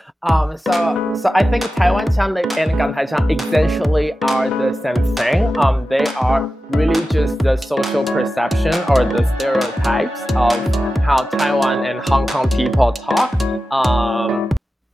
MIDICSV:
0, 0, Header, 1, 5, 480
1, 0, Start_track
1, 0, Key_signature, 3, "major"
1, 0, Tempo, 444444
1, 312, Time_signature, 4, 2, 24, 8
1, 15735, End_track
2, 0, Start_track
2, 0, Title_t, "String machine"
2, 0, Program_c, 0, 50
2, 7990, Note_on_c, 0, 76, 74
2, 7991, Note_on_c, 0, 62, 80
2, 7991, Note_on_c, 0, 73, 75
2, 7991, Note_on_c, 0, 78, 73
2, 7991, Note_on_c, 0, 80, 76
2, 7991, Note_on_c, 0, 81, 90
2, 15148, Note_off_c, 0, 76, 0
2, 15149, Note_off_c, 0, 62, 0
2, 15149, Note_off_c, 0, 73, 0
2, 15149, Note_off_c, 0, 78, 0
2, 15149, Note_off_c, 0, 80, 0
2, 15149, Note_off_c, 0, 81, 0
2, 15735, End_track
3, 0, Start_track
3, 0, Title_t, "Tine electric piano"
3, 0, Program_c, 1, 4
3, 713, Note_on_c, 1, 57, 77
3, 713, Note_on_c, 1, 61, 72
3, 713, Note_on_c, 1, 71, 82
3, 714, Note_on_c, 1, 68, 72
3, 1014, Note_off_c, 1, 57, 0
3, 1014, Note_off_c, 1, 61, 0
3, 1014, Note_off_c, 1, 68, 0
3, 1014, Note_off_c, 1, 71, 0
3, 1032, Note_on_c, 1, 57, 85
3, 1032, Note_on_c, 1, 61, 76
3, 1032, Note_on_c, 1, 71, 91
3, 1033, Note_on_c, 1, 68, 78
3, 1237, Note_off_c, 1, 57, 0
3, 1237, Note_off_c, 1, 61, 0
3, 1237, Note_off_c, 1, 71, 0
3, 1238, Note_off_c, 1, 68, 0
3, 1512, Note_on_c, 1, 57, 67
3, 1512, Note_on_c, 1, 61, 63
3, 1512, Note_on_c, 1, 68, 65
3, 1512, Note_on_c, 1, 71, 73
3, 1717, Note_off_c, 1, 61, 0
3, 1717, Note_off_c, 1, 68, 0
3, 1718, Note_off_c, 1, 57, 0
3, 1718, Note_off_c, 1, 71, 0
3, 1993, Note_on_c, 1, 57, 64
3, 1993, Note_on_c, 1, 61, 61
3, 1993, Note_on_c, 1, 68, 64
3, 1993, Note_on_c, 1, 71, 75
3, 2198, Note_off_c, 1, 57, 0
3, 2198, Note_off_c, 1, 61, 0
3, 2198, Note_off_c, 1, 68, 0
3, 2198, Note_off_c, 1, 71, 0
3, 2633, Note_on_c, 1, 57, 78
3, 2633, Note_on_c, 1, 61, 73
3, 2633, Note_on_c, 1, 68, 73
3, 2633, Note_on_c, 1, 71, 89
3, 2711, Note_off_c, 1, 57, 0
3, 2711, Note_off_c, 1, 61, 0
3, 2711, Note_off_c, 1, 68, 0
3, 2711, Note_off_c, 1, 71, 0
3, 2952, Note_on_c, 1, 57, 85
3, 2952, Note_on_c, 1, 61, 77
3, 2952, Note_on_c, 1, 68, 79
3, 2952, Note_on_c, 1, 71, 92
3, 3109, Note_off_c, 1, 57, 0
3, 3109, Note_off_c, 1, 61, 0
3, 3109, Note_off_c, 1, 68, 0
3, 3109, Note_off_c, 1, 71, 0
3, 3433, Note_on_c, 1, 57, 69
3, 3433, Note_on_c, 1, 61, 60
3, 3433, Note_on_c, 1, 68, 64
3, 3433, Note_on_c, 1, 71, 77
3, 3894, Note_off_c, 1, 57, 0
3, 3894, Note_off_c, 1, 61, 0
3, 3894, Note_off_c, 1, 68, 0
3, 3894, Note_off_c, 1, 71, 0
3, 3912, Note_on_c, 1, 57, 88
3, 3912, Note_on_c, 1, 61, 78
3, 3912, Note_on_c, 1, 68, 77
3, 3912, Note_on_c, 1, 73, 92
3, 4069, Note_off_c, 1, 57, 0
3, 4069, Note_off_c, 1, 61, 0
3, 4069, Note_off_c, 1, 68, 0
3, 4069, Note_off_c, 1, 73, 0
3, 4552, Note_on_c, 1, 57, 78
3, 4552, Note_on_c, 1, 61, 75
3, 4552, Note_on_c, 1, 68, 73
3, 4552, Note_on_c, 1, 71, 87
3, 4853, Note_off_c, 1, 57, 0
3, 4853, Note_off_c, 1, 61, 0
3, 4853, Note_off_c, 1, 68, 0
3, 4853, Note_off_c, 1, 71, 0
3, 4873, Note_on_c, 1, 57, 87
3, 4873, Note_on_c, 1, 61, 81
3, 4873, Note_on_c, 1, 68, 79
3, 4873, Note_on_c, 1, 71, 96
3, 5078, Note_off_c, 1, 57, 0
3, 5078, Note_off_c, 1, 61, 0
3, 5078, Note_off_c, 1, 68, 0
3, 5078, Note_off_c, 1, 71, 0
3, 5353, Note_on_c, 1, 57, 71
3, 5353, Note_on_c, 1, 61, 65
3, 5353, Note_on_c, 1, 68, 62
3, 5353, Note_on_c, 1, 71, 75
3, 5558, Note_off_c, 1, 57, 0
3, 5558, Note_off_c, 1, 61, 0
3, 5558, Note_off_c, 1, 68, 0
3, 5558, Note_off_c, 1, 71, 0
3, 5833, Note_on_c, 1, 57, 69
3, 5833, Note_on_c, 1, 61, 63
3, 5833, Note_on_c, 1, 68, 62
3, 5833, Note_on_c, 1, 71, 75
3, 6038, Note_off_c, 1, 57, 0
3, 6038, Note_off_c, 1, 61, 0
3, 6038, Note_off_c, 1, 68, 0
3, 6038, Note_off_c, 1, 71, 0
3, 6472, Note_on_c, 1, 57, 83
3, 6472, Note_on_c, 1, 61, 76
3, 6472, Note_on_c, 1, 68, 75
3, 6472, Note_on_c, 1, 71, 92
3, 6550, Note_off_c, 1, 57, 0
3, 6550, Note_off_c, 1, 61, 0
3, 6550, Note_off_c, 1, 68, 0
3, 6550, Note_off_c, 1, 71, 0
3, 6792, Note_on_c, 1, 57, 84
3, 6792, Note_on_c, 1, 61, 76
3, 6792, Note_on_c, 1, 68, 81
3, 6792, Note_on_c, 1, 71, 93
3, 6949, Note_off_c, 1, 57, 0
3, 6949, Note_off_c, 1, 61, 0
3, 6949, Note_off_c, 1, 68, 0
3, 6949, Note_off_c, 1, 71, 0
3, 7272, Note_on_c, 1, 57, 86
3, 7272, Note_on_c, 1, 61, 74
3, 7272, Note_on_c, 1, 76, 93
3, 7273, Note_on_c, 1, 68, 78
3, 7408, Note_off_c, 1, 57, 0
3, 7409, Note_off_c, 1, 61, 0
3, 7409, Note_off_c, 1, 68, 0
3, 7409, Note_off_c, 1, 76, 0
3, 7433, Note_on_c, 1, 57, 82
3, 7433, Note_on_c, 1, 61, 78
3, 7433, Note_on_c, 1, 68, 80
3, 7433, Note_on_c, 1, 71, 93
3, 7511, Note_off_c, 1, 57, 0
3, 7511, Note_off_c, 1, 61, 0
3, 7511, Note_off_c, 1, 68, 0
3, 7511, Note_off_c, 1, 71, 0
3, 7752, Note_on_c, 1, 61, 67
3, 7752, Note_on_c, 1, 68, 68
3, 7752, Note_on_c, 1, 71, 80
3, 7753, Note_on_c, 1, 57, 73
3, 7909, Note_off_c, 1, 57, 0
3, 7909, Note_off_c, 1, 61, 0
3, 7909, Note_off_c, 1, 68, 0
3, 7909, Note_off_c, 1, 71, 0
3, 8392, Note_on_c, 1, 56, 78
3, 8392, Note_on_c, 1, 64, 72
3, 8392, Note_on_c, 1, 66, 74
3, 8392, Note_on_c, 1, 73, 87
3, 8693, Note_off_c, 1, 56, 0
3, 8693, Note_off_c, 1, 64, 0
3, 8693, Note_off_c, 1, 66, 0
3, 8693, Note_off_c, 1, 73, 0
3, 8712, Note_on_c, 1, 56, 90
3, 8712, Note_on_c, 1, 64, 78
3, 8712, Note_on_c, 1, 66, 79
3, 8712, Note_on_c, 1, 73, 95
3, 8917, Note_off_c, 1, 73, 0
3, 8918, Note_off_c, 1, 56, 0
3, 8918, Note_off_c, 1, 64, 0
3, 8918, Note_off_c, 1, 66, 0
3, 9193, Note_on_c, 1, 56, 73
3, 9193, Note_on_c, 1, 64, 66
3, 9193, Note_on_c, 1, 66, 64
3, 9193, Note_on_c, 1, 73, 78
3, 9398, Note_off_c, 1, 56, 0
3, 9398, Note_off_c, 1, 64, 0
3, 9398, Note_off_c, 1, 66, 0
3, 9398, Note_off_c, 1, 73, 0
3, 9672, Note_on_c, 1, 56, 70
3, 9672, Note_on_c, 1, 64, 64
3, 9672, Note_on_c, 1, 66, 61
3, 9672, Note_on_c, 1, 73, 77
3, 9877, Note_off_c, 1, 64, 0
3, 9877, Note_off_c, 1, 66, 0
3, 9878, Note_off_c, 1, 56, 0
3, 9878, Note_off_c, 1, 73, 0
3, 10312, Note_on_c, 1, 56, 87
3, 10312, Note_on_c, 1, 64, 76
3, 10312, Note_on_c, 1, 66, 77
3, 10312, Note_on_c, 1, 73, 95
3, 10390, Note_off_c, 1, 56, 0
3, 10390, Note_off_c, 1, 64, 0
3, 10390, Note_off_c, 1, 66, 0
3, 10390, Note_off_c, 1, 73, 0
3, 10632, Note_on_c, 1, 56, 86
3, 10632, Note_on_c, 1, 64, 78
3, 10632, Note_on_c, 1, 66, 76
3, 10632, Note_on_c, 1, 73, 94
3, 10789, Note_off_c, 1, 56, 0
3, 10789, Note_off_c, 1, 64, 0
3, 10789, Note_off_c, 1, 66, 0
3, 10789, Note_off_c, 1, 73, 0
3, 11112, Note_on_c, 1, 56, 70
3, 11112, Note_on_c, 1, 64, 67
3, 11112, Note_on_c, 1, 66, 67
3, 11112, Note_on_c, 1, 73, 81
3, 11573, Note_off_c, 1, 56, 0
3, 11573, Note_off_c, 1, 64, 0
3, 11573, Note_off_c, 1, 66, 0
3, 11573, Note_off_c, 1, 73, 0
3, 11593, Note_on_c, 1, 56, 88
3, 11593, Note_on_c, 1, 64, 81
3, 11593, Note_on_c, 1, 66, 78
3, 11593, Note_on_c, 1, 74, 97
3, 11749, Note_off_c, 1, 56, 0
3, 11749, Note_off_c, 1, 64, 0
3, 11749, Note_off_c, 1, 66, 0
3, 11749, Note_off_c, 1, 74, 0
3, 12234, Note_on_c, 1, 56, 81
3, 12234, Note_on_c, 1, 64, 78
3, 12234, Note_on_c, 1, 66, 77
3, 12234, Note_on_c, 1, 73, 89
3, 12534, Note_off_c, 1, 56, 0
3, 12534, Note_off_c, 1, 64, 0
3, 12534, Note_off_c, 1, 66, 0
3, 12534, Note_off_c, 1, 73, 0
3, 12553, Note_on_c, 1, 56, 92
3, 12553, Note_on_c, 1, 64, 84
3, 12553, Note_on_c, 1, 66, 81
3, 12553, Note_on_c, 1, 73, 99
3, 12758, Note_off_c, 1, 56, 0
3, 12758, Note_off_c, 1, 64, 0
3, 12758, Note_off_c, 1, 66, 0
3, 12758, Note_off_c, 1, 73, 0
3, 13033, Note_on_c, 1, 56, 73
3, 13033, Note_on_c, 1, 64, 67
3, 13033, Note_on_c, 1, 66, 66
3, 13033, Note_on_c, 1, 73, 81
3, 13238, Note_off_c, 1, 56, 0
3, 13238, Note_off_c, 1, 64, 0
3, 13238, Note_off_c, 1, 66, 0
3, 13238, Note_off_c, 1, 73, 0
3, 13513, Note_on_c, 1, 64, 64
3, 13513, Note_on_c, 1, 66, 67
3, 13514, Note_on_c, 1, 56, 71
3, 13514, Note_on_c, 1, 73, 78
3, 13718, Note_off_c, 1, 56, 0
3, 13718, Note_off_c, 1, 64, 0
3, 13718, Note_off_c, 1, 66, 0
3, 13718, Note_off_c, 1, 73, 0
3, 14154, Note_on_c, 1, 56, 82
3, 14154, Note_on_c, 1, 64, 79
3, 14154, Note_on_c, 1, 66, 81
3, 14154, Note_on_c, 1, 73, 99
3, 14231, Note_off_c, 1, 56, 0
3, 14231, Note_off_c, 1, 64, 0
3, 14231, Note_off_c, 1, 66, 0
3, 14231, Note_off_c, 1, 73, 0
3, 14472, Note_on_c, 1, 66, 79
3, 14473, Note_on_c, 1, 56, 85
3, 14473, Note_on_c, 1, 64, 80
3, 14473, Note_on_c, 1, 73, 99
3, 14629, Note_off_c, 1, 56, 0
3, 14629, Note_off_c, 1, 64, 0
3, 14629, Note_off_c, 1, 66, 0
3, 14629, Note_off_c, 1, 73, 0
3, 14953, Note_on_c, 1, 56, 72
3, 14953, Note_on_c, 1, 64, 65
3, 14953, Note_on_c, 1, 66, 64
3, 14953, Note_on_c, 1, 73, 80
3, 15413, Note_off_c, 1, 64, 0
3, 15413, Note_off_c, 1, 66, 0
3, 15414, Note_off_c, 1, 56, 0
3, 15414, Note_off_c, 1, 73, 0
3, 15432, Note_on_c, 1, 56, 84
3, 15432, Note_on_c, 1, 64, 83
3, 15432, Note_on_c, 1, 66, 82
3, 15432, Note_on_c, 1, 74, 95
3, 15589, Note_off_c, 1, 56, 0
3, 15589, Note_off_c, 1, 64, 0
3, 15589, Note_off_c, 1, 66, 0
3, 15589, Note_off_c, 1, 74, 0
3, 15735, End_track
4, 0, Start_track
4, 0, Title_t, "808-style bass"
4, 0, Program_c, 2, 38
4, 15672, Note_on_c, 2, 33, 95
4, 15735, Note_off_c, 2, 33, 0
4, 15735, End_track
5, 0, Start_track
5, 0, Title_t, "Drums"
5, 312, Note_on_c, 9, 36, 104
5, 420, Note_off_c, 9, 36, 0
5, 712, Note_on_c, 9, 37, 61
5, 792, Note_on_c, 9, 39, 114
5, 820, Note_off_c, 9, 37, 0
5, 900, Note_off_c, 9, 39, 0
5, 1512, Note_on_c, 9, 36, 96
5, 1620, Note_off_c, 9, 36, 0
5, 1752, Note_on_c, 9, 39, 108
5, 1860, Note_off_c, 9, 39, 0
5, 1913, Note_on_c, 9, 36, 98
5, 2021, Note_off_c, 9, 36, 0
5, 2153, Note_on_c, 9, 37, 53
5, 2233, Note_on_c, 9, 36, 106
5, 2261, Note_off_c, 9, 37, 0
5, 2341, Note_off_c, 9, 36, 0
5, 2633, Note_on_c, 9, 37, 63
5, 2713, Note_on_c, 9, 39, 114
5, 2741, Note_off_c, 9, 37, 0
5, 2821, Note_off_c, 9, 39, 0
5, 2873, Note_on_c, 9, 36, 63
5, 2981, Note_off_c, 9, 36, 0
5, 3433, Note_on_c, 9, 36, 103
5, 3541, Note_off_c, 9, 36, 0
5, 3672, Note_on_c, 9, 39, 114
5, 3780, Note_off_c, 9, 39, 0
5, 3833, Note_on_c, 9, 36, 99
5, 3941, Note_off_c, 9, 36, 0
5, 4153, Note_on_c, 9, 36, 108
5, 4261, Note_off_c, 9, 36, 0
5, 4553, Note_on_c, 9, 37, 63
5, 4633, Note_on_c, 9, 39, 120
5, 4661, Note_off_c, 9, 37, 0
5, 4741, Note_off_c, 9, 39, 0
5, 5352, Note_on_c, 9, 36, 103
5, 5460, Note_off_c, 9, 36, 0
5, 5593, Note_on_c, 9, 39, 113
5, 5701, Note_off_c, 9, 39, 0
5, 5753, Note_on_c, 9, 36, 103
5, 5861, Note_off_c, 9, 36, 0
5, 5993, Note_on_c, 9, 37, 51
5, 6072, Note_on_c, 9, 36, 110
5, 6101, Note_off_c, 9, 37, 0
5, 6180, Note_off_c, 9, 36, 0
5, 6472, Note_on_c, 9, 37, 60
5, 6552, Note_on_c, 9, 39, 115
5, 6580, Note_off_c, 9, 37, 0
5, 6660, Note_off_c, 9, 39, 0
5, 6713, Note_on_c, 9, 36, 62
5, 6821, Note_off_c, 9, 36, 0
5, 7272, Note_on_c, 9, 36, 100
5, 7380, Note_off_c, 9, 36, 0
5, 7512, Note_on_c, 9, 39, 114
5, 7620, Note_off_c, 9, 39, 0
5, 7672, Note_on_c, 9, 36, 104
5, 7780, Note_off_c, 9, 36, 0
5, 7992, Note_on_c, 9, 36, 105
5, 8100, Note_off_c, 9, 36, 0
5, 8232, Note_on_c, 9, 46, 92
5, 8340, Note_off_c, 9, 46, 0
5, 8392, Note_on_c, 9, 37, 60
5, 8472, Note_on_c, 9, 39, 119
5, 8500, Note_off_c, 9, 37, 0
5, 8580, Note_off_c, 9, 39, 0
5, 8712, Note_on_c, 9, 46, 85
5, 8820, Note_off_c, 9, 46, 0
5, 9192, Note_on_c, 9, 36, 95
5, 9192, Note_on_c, 9, 46, 93
5, 9300, Note_off_c, 9, 36, 0
5, 9300, Note_off_c, 9, 46, 0
5, 9432, Note_on_c, 9, 39, 112
5, 9540, Note_off_c, 9, 39, 0
5, 9592, Note_on_c, 9, 36, 95
5, 9672, Note_on_c, 9, 46, 84
5, 9700, Note_off_c, 9, 36, 0
5, 9780, Note_off_c, 9, 46, 0
5, 9833, Note_on_c, 9, 37, 50
5, 9912, Note_on_c, 9, 36, 104
5, 9941, Note_off_c, 9, 37, 0
5, 10020, Note_off_c, 9, 36, 0
5, 10152, Note_on_c, 9, 46, 98
5, 10260, Note_off_c, 9, 46, 0
5, 10313, Note_on_c, 9, 37, 60
5, 10392, Note_on_c, 9, 39, 115
5, 10421, Note_off_c, 9, 37, 0
5, 10500, Note_off_c, 9, 39, 0
5, 10552, Note_on_c, 9, 36, 56
5, 10632, Note_on_c, 9, 46, 89
5, 10660, Note_off_c, 9, 36, 0
5, 10740, Note_off_c, 9, 46, 0
5, 11112, Note_on_c, 9, 36, 94
5, 11112, Note_on_c, 9, 46, 97
5, 11220, Note_off_c, 9, 36, 0
5, 11220, Note_off_c, 9, 46, 0
5, 11353, Note_on_c, 9, 39, 109
5, 11461, Note_off_c, 9, 39, 0
5, 11513, Note_on_c, 9, 36, 97
5, 11593, Note_on_c, 9, 46, 91
5, 11621, Note_off_c, 9, 36, 0
5, 11701, Note_off_c, 9, 46, 0
5, 11833, Note_on_c, 9, 36, 108
5, 11941, Note_off_c, 9, 36, 0
5, 12073, Note_on_c, 9, 46, 98
5, 12181, Note_off_c, 9, 46, 0
5, 12233, Note_on_c, 9, 37, 61
5, 12313, Note_on_c, 9, 39, 109
5, 12341, Note_off_c, 9, 37, 0
5, 12421, Note_off_c, 9, 39, 0
5, 12553, Note_on_c, 9, 46, 93
5, 12661, Note_off_c, 9, 46, 0
5, 13033, Note_on_c, 9, 36, 92
5, 13033, Note_on_c, 9, 46, 105
5, 13141, Note_off_c, 9, 36, 0
5, 13141, Note_off_c, 9, 46, 0
5, 13272, Note_on_c, 9, 39, 104
5, 13380, Note_off_c, 9, 39, 0
5, 13433, Note_on_c, 9, 36, 91
5, 13512, Note_on_c, 9, 46, 90
5, 13541, Note_off_c, 9, 36, 0
5, 13620, Note_off_c, 9, 46, 0
5, 13673, Note_on_c, 9, 37, 50
5, 13753, Note_on_c, 9, 36, 105
5, 13781, Note_off_c, 9, 37, 0
5, 13861, Note_off_c, 9, 36, 0
5, 13993, Note_on_c, 9, 46, 107
5, 14101, Note_off_c, 9, 46, 0
5, 14153, Note_on_c, 9, 37, 65
5, 14233, Note_on_c, 9, 39, 114
5, 14261, Note_off_c, 9, 37, 0
5, 14341, Note_off_c, 9, 39, 0
5, 14393, Note_on_c, 9, 36, 62
5, 14472, Note_on_c, 9, 46, 93
5, 14501, Note_off_c, 9, 36, 0
5, 14580, Note_off_c, 9, 46, 0
5, 14952, Note_on_c, 9, 36, 97
5, 14952, Note_on_c, 9, 46, 102
5, 15060, Note_off_c, 9, 36, 0
5, 15060, Note_off_c, 9, 46, 0
5, 15672, Note_on_c, 9, 36, 112
5, 15735, Note_off_c, 9, 36, 0
5, 15735, End_track
0, 0, End_of_file